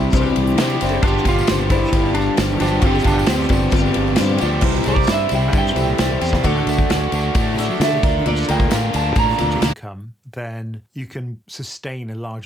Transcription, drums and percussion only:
0.13 kick loud
0.13 ride loud
0.13 tambourine soft
0.26 tambourine soft
0.36 ride medium
0.58 snare loud
0.58 ride loud
0.58 tambourine medium
0.81 ride medium
0.81 tambourine medium
0.94 tambourine soft
1.03 kick loud
1.03 ride loud
1.25 kick medium
1.25 ride medium
1.25 tambourine medium
1.38 tambourine medium
1.47 snare loud
1.47 ride loud
1.47 tambourine medium
1.61 tambourine soft
1.70 kick medium
1.70 ride medium
1.70 tambourine medium
1.93 kick loud
1.93 ride loud
1.93 tambourine soft
2.06 tambourine soft
2.15 ride medium
2.37 snare loud
2.37 ride loud
2.37 tambourine medium
2.51 tambourine soft
2.60 ride medium
2.60 tambourine medium
2.82 kick loud
2.82 ride loud
2.82 tambourine soft
2.95 tambourine soft
3.04 kick medium
3.04 ride medium
3.04 tambourine medium
3.19 tambourine medium
3.26 snare loud
3.26 ride loud
3.26 tambourine loud
3.41 tambourine soft
3.49 kick medium
3.49 ride medium
3.49 tambourine medium
3.63 tambourine soft
3.72 kick loud
3.72 ride loud
3.72 tambourine soft
3.86 tambourine soft
3.94 ride medium
4.08 tambourine soft
4.16 snare loud
4.16 ride loud
4.16 tambourine loud
4.38 ride medium
4.38 tambourine medium
4.61 kick loud
4.61 crash loud
4.61 tambourine soft
4.74 tambourine soft
4.84 ride medium
4.84 tambourine medium
4.96 kick medium
5.07 snare loud
5.07 ride loud
5.07 tambourine medium
5.20 tambourine soft
5.29 ride medium
5.29 tambourine medium
5.43 tambourine soft
5.53 kick loud
5.53 ride loud
5.53 tambourine medium
5.66 tambourine soft
5.76 ride medium
5.76 tambourine medium
5.90 tambourine soft
5.98 snare loud
5.98 ride loud
5.98 tambourine medium
6.21 ride medium
6.33 kick medium
6.33 snare soft
6.33 tambourine soft
6.44 kick loud
6.44 ride loud
6.44 tambourine soft
6.58 tambourine soft
6.67 ride medium
6.67 tambourine medium
6.78 kick medium
6.90 snare loud
6.90 ride loud
6.90 tambourine medium
7.12 ride medium
7.12 tambourine medium
7.25 tambourine soft
7.35 kick loud
7.35 ride loud
7.35 tambourine medium
7.48 tambourine soft
7.58 ride medium
7.58 tambourine medium
7.71 tambourine soft
7.81 snare loud
7.81 ride loud
7.81 tambourine medium
7.93 tambourine soft
8.03 kick loud
8.03 ride medium
8.26 ride loud
8.26 tambourine soft
8.38 tambourine soft
8.49 ride medium
8.49 tambourine medium
8.60 kick medium
8.60 tambourine soft
8.71 snare loud
8.71 ride loud
8.71 tambourine loud
8.83 tambourine soft
8.94 ride medium
8.94 tambourine medium
9.04 tambourine soft
9.16 kick loud
9.16 ride loud
9.16 tambourine medium
9.28 tambourine soft
9.38 ride medium
9.38 tambourine medium
9.52 tambourine soft
9.62 snare loud
9.62 ride loud
9.62 tambourine medium

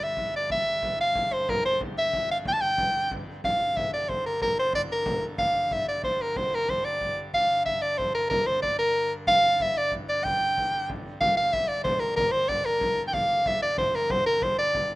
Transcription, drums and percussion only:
0.01 frame drum soft
0.17 frame drum medium
0.34 frame drum soft
0.50 frame drum medium
0.82 frame drum medium
0.99 frame drum soft
1.15 frame drum medium
1.32 frame drum soft
1.49 frame drum medium
1.81 frame drum medium
1.97 frame drum soft
2.13 frame drum medium
2.30 frame drum soft
2.45 frame drum medium
2.62 frame drum soft
2.78 frame drum medium
3.11 frame drum medium
3.27 frame drum soft
3.44 frame drum medium
3.61 frame drum soft
3.77 frame drum medium
4.09 frame drum medium
4.26 frame drum soft
4.42 frame drum medium
4.58 frame drum soft
4.73 frame drum medium
5.06 frame drum medium
5.22 frame drum soft
5.38 frame drum medium
5.55 frame drum soft
5.71 frame drum medium
6.03 frame drum medium
6.20 frame drum soft
6.36 frame drum medium
6.69 frame drum medium
7.01 frame drum medium
7.33 frame drum medium
7.50 frame drum soft
7.66 frame drum medium
7.99 frame drum medium
8.15 frame drum soft
8.31 frame drum medium
8.48 frame drum soft
8.63 frame drum medium
9.12 frame drum soft
9.27 frame drum medium
9.43 frame drum soft
9.60 frame drum medium
9.92 frame drum medium
10.09 frame drum soft
10.25 frame drum medium
10.58 frame drum medium
10.74 frame drum soft
10.90 frame drum medium
11.21 frame drum medium
11.38 frame drum soft
11.53 frame drum medium
11.85 frame drum medium
12.01 frame drum soft
12.17 frame drum medium
12.34 frame drum soft
12.49 frame drum medium
12.81 frame drum medium
12.98 frame drum soft
13.13 frame drum medium
13.30 frame drum soft
13.46 frame drum medium
13.78 frame drum medium
13.94 frame drum soft
14.10 frame drum medium
14.42 frame drum medium
14.75 frame drum medium
14.91 frame drum soft

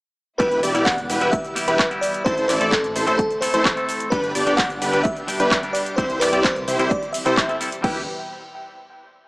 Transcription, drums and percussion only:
0.40 kick loud
0.40 closed hi-hat medium
0.40 cabasa soft
0.51 closed hi-hat soft
0.51 cabasa soft
0.63 open hi-hat loud
0.63 cabasa medium
0.75 closed hi-hat medium
0.75 cabasa soft
0.86 kick loud
0.86 clap loud
0.86 closed hi-hat medium
0.86 cabasa soft
0.98 closed hi-hat soft
0.98 cabasa soft
1.10 open hi-hat medium
1.10 cabasa medium
1.21 closed hi-hat medium
1.21 cabasa soft
1.33 kick loud
1.33 closed hi-hat medium
1.33 cabasa soft
1.45 closed hi-hat soft
1.45 cabasa soft
1.56 open hi-hat loud
1.56 cabasa medium
1.68 closed hi-hat medium
1.68 cabasa soft
1.79 kick loud
1.79 clap loud
1.79 closed hi-hat medium
1.79 cabasa soft
1.79 high woodblock medium
1.91 closed hi-hat soft
1.91 cabasa soft
2.03 open hi-hat loud
2.03 cabasa medium
2.14 closed hi-hat medium
2.14 cabasa soft
2.26 kick loud
2.26 closed hi-hat medium
2.26 cabasa soft
2.38 closed hi-hat soft
2.38 cabasa soft
2.49 clap medium
2.49 open hi-hat loud
2.49 cabasa medium
2.61 closed hi-hat medium
2.61 cabasa soft
2.72 kick loud
2.72 clap loud
2.72 closed hi-hat medium
2.72 cabasa soft
2.84 closed hi-hat soft
2.84 cabasa soft
2.96 open hi-hat medium
2.96 cabasa medium
3.07 closed hi-hat medium
3.07 cabasa soft
3.19 kick loud
3.19 closed hi-hat medium
3.19 cabasa soft
3.31 closed hi-hat soft
3.31 cabasa soft
3.42 open hi-hat loud
3.42 cabasa medium
3.54 closed hi-hat medium
3.54 cabasa soft
3.65 kick loud
3.65 clap loud
3.65 closed hi-hat soft
3.65 cabasa soft
3.65 high woodblock medium
3.77 closed hi-hat soft
3.77 cabasa soft
3.89 open hi-hat loud
3.89 cabasa medium
4.00 closed hi-hat medium
4.00 cabasa soft
4.12 kick loud
4.12 closed hi-hat soft
4.12 cabasa soft
4.24 closed hi-hat soft
4.24 cabasa soft
4.35 open hi-hat loud
4.35 cabasa medium
4.47 closed hi-hat medium
4.47 cabasa soft
4.58 kick loud
4.58 clap loud
4.58 closed hi-hat medium
4.58 cabasa soft
4.70 closed hi-hat soft
4.70 cabasa soft
4.82 open hi-hat loud
4.82 cabasa medium
4.93 closed hi-hat medium
4.93 cabasa soft
5.05 kick loud
5.05 closed hi-hat medium
5.05 cabasa soft
5.17 closed hi-hat soft
5.17 cabasa soft
5.28 open hi-hat loud
5.28 cabasa medium
5.40 closed hi-hat soft
5.40 cabasa soft
5.51 kick loud
5.51 clap loud
5.51 closed hi-hat medium
5.51 cabasa soft
5.51 high woodblock medium
5.63 closed hi-hat soft
5.63 cabasa soft
5.75 open hi-hat loud
5.75 cabasa medium
5.86 closed hi-hat medium
5.86 cabasa soft
5.98 kick loud
5.98 closed hi-hat soft
5.98 cabasa soft
6.10 closed hi-hat soft
6.10 cabasa soft
6.21 clap medium
6.21 open hi-hat loud
6.21 cabasa medium
6.33 closed hi-hat medium
6.33 cabasa soft
6.44 kick loud
6.44 clap loud
6.44 closed hi-hat medium
6.44 cabasa soft
6.56 closed hi-hat soft
6.56 cabasa soft
6.68 open hi-hat medium
6.68 cabasa medium
6.79 closed hi-hat soft
6.79 cabasa soft
6.91 kick loud
6.91 closed hi-hat medium
6.91 cabasa soft
7.03 closed hi-hat soft
7.03 cabasa soft
7.14 open hi-hat loud
7.14 cabasa medium
7.26 closed hi-hat medium
7.26 cabasa soft
7.37 kick loud
7.37 clap loud
7.37 closed hi-hat medium
7.37 cabasa soft
7.37 high woodblock medium
7.49 closed hi-hat soft
7.49 cabasa soft
7.61 open hi-hat medium
7.61 cabasa medium
7.72 closed hi-hat soft
7.72 cabasa soft
7.84 kick loud
7.84 crash medium

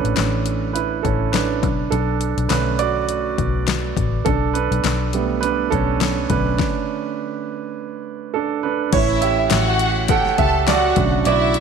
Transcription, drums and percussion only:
0.05 closed hi-hat soft
0.16 snare loud
0.16 clap medium
0.16 closed hi-hat medium
0.46 closed hi-hat medium
0.76 closed hi-hat medium
1.05 kick medium
1.05 closed hi-hat medium
1.34 snare medium
1.34 clap medium
1.34 closed hi-hat medium
1.63 kick medium
1.63 closed hi-hat medium
1.92 closed hi-hat medium
2.21 closed hi-hat medium
2.38 closed hi-hat soft
2.50 snare loud
2.50 clap medium
2.50 closed hi-hat medium
2.79 closed hi-hat medium
3.09 closed hi-hat medium
3.38 kick medium
3.38 closed hi-hat medium
3.68 snare medium
3.68 clap medium
3.68 closed hi-hat medium
3.97 kick medium
3.97 closed hi-hat medium
4.26 kick loud
4.26 closed hi-hat medium
4.55 closed hi-hat medium
4.72 closed hi-hat soft
4.84 snare loud
4.84 clap medium
4.84 closed hi-hat medium
5.13 closed hi-hat medium
5.43 closed hi-hat medium
5.72 kick medium
5.72 closed hi-hat medium
6.01 snare loud
6.01 clap medium
6.01 closed hi-hat medium
6.30 kick medium
6.30 closed hi-hat medium
6.59 kick loud
6.59 snare medium
8.93 kick loud
8.93 closed hi-hat medium
8.93 crash loud
9.22 closed hi-hat medium
9.50 snare loud
9.50 clap medium
9.50 closed hi-hat medium
9.79 closed hi-hat medium
10.08 kick loud
10.08 closed hi-hat medium
10.25 snare soft
10.38 kick medium
10.38 closed hi-hat medium
10.67 snare loud
10.67 clap medium
10.67 closed hi-hat medium
10.96 kick loud
10.96 closed hi-hat medium
11.25 closed hi-hat medium
11.54 closed hi-hat medium

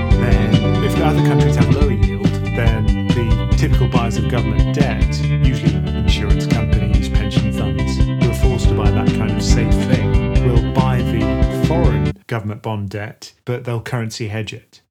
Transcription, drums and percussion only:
0.11 kick loud
0.11 closed hi-hat medium
0.31 kick medium
0.31 closed hi-hat medium
0.52 snare loud
0.52 closed hi-hat medium
0.74 closed hi-hat medium
0.96 closed hi-hat medium
1.18 closed hi-hat medium
1.39 snare medium
1.60 snare medium
1.71 snare medium
1.81 kick medium
1.81 closed hi-hat medium
2.02 kick medium
2.02 closed hi-hat medium
2.24 snare loud
2.24 closed hi-hat medium
2.45 closed hi-hat medium
2.66 kick medium
2.66 closed hi-hat medium
2.88 kick medium
2.88 closed hi-hat medium
3.09 snare medium
3.09 closed hi-hat medium
3.30 kick medium
3.30 closed hi-hat medium
3.52 kick medium
3.52 closed hi-hat medium
3.73 kick medium
3.73 closed hi-hat medium
3.94 snare loud
3.94 closed hi-hat medium
4.16 closed hi-hat medium
4.38 closed hi-hat medium
4.59 kick medium
4.59 closed hi-hat medium
4.80 snare medium
4.80 closed hi-hat medium
5.01 kick medium
5.01 closed hi-hat medium
5.23 closed hi-hat medium
5.44 kick medium
5.44 closed hi-hat medium
5.65 snare medium
5.65 closed hi-hat medium
5.87 closed hi-hat medium
6.08 kick medium
6.08 closed hi-hat medium
6.30 kick medium
6.30 closed hi-hat medium
6.51 snare medium
6.51 closed hi-hat medium
6.72 kick medium
6.72 closed hi-hat medium
6.94 kick medium
6.94 closed hi-hat medium
7.15 kick medium
7.15 closed hi-hat medium
7.36 snare loud
7.36 closed hi-hat medium
7.58 closed hi-hat medium
7.79 closed hi-hat medium
8.00 kick medium
8.00 closed hi-hat medium
8.21 snare medium
8.21 closed hi-hat medium
8.43 kick medium
8.43 open hi-hat medium
8.64 kick loud
8.64 closed hi-hat medium
8.85 kick medium
8.85 closed hi-hat medium
9.07 snare loud
9.07 closed hi-hat medium
9.28 closed hi-hat medium
9.49 kick medium
9.49 closed hi-hat medium
9.71 kick medium
9.71 closed hi-hat medium
9.92 snare medium
9.92 closed hi-hat medium
10.14 kick medium
10.14 closed hi-hat medium
10.35 kick medium
10.35 closed hi-hat medium
10.56 kick medium
10.56 closed hi-hat medium
10.77 snare loud
10.77 closed hi-hat medium
10.99 closed hi-hat medium
11.20 closed hi-hat medium
11.42 kick medium
11.42 closed hi-hat medium
11.63 snare medium
11.63 closed hi-hat medium
11.84 kick loud
11.84 closed hi-hat medium
12.06 closed hi-hat medium

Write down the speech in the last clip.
Then, if other countries have lower yield, then the typical buyers of government debt, usually insurance companies, pension funds, who are forced to buy that kind of safe thing, will buy the foreign government bond debt, but they'll currency hedge it.